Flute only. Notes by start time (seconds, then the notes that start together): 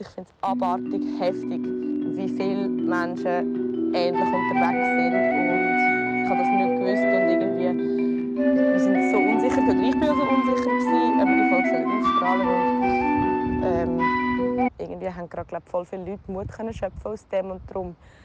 4.14 A5
4.33 B5
4.54 G5
4.65 G5
4.73 F#5
5.11 E5
5.31 F#5
6.28 G5
6.85 E5
8.37 D5
8.56 D5
8.95 F#5
9.32 A5
10.09 C6
10.67 B5
10.85 A5
11.25 F#5
11.64 E5
11.85 C6
12.03 D6
12.24 B5
12.44 A5
12.81 G5
13.01 A5
13.99 B5
14.58 G5
14.66 F#5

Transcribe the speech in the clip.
Ich finde es abartig, heftig, wie viele Menschen ähnlich unterwegs sind und ich habe das nicht gewusst und irgendwie wir sind so unsicher, oder ich bin ja so unsicher gewesen, ob wir die Folge ausstrahlen und ähm, irgendwie haben gerade glaub, voll viele Leute Mut können schöpfen aus dem und darum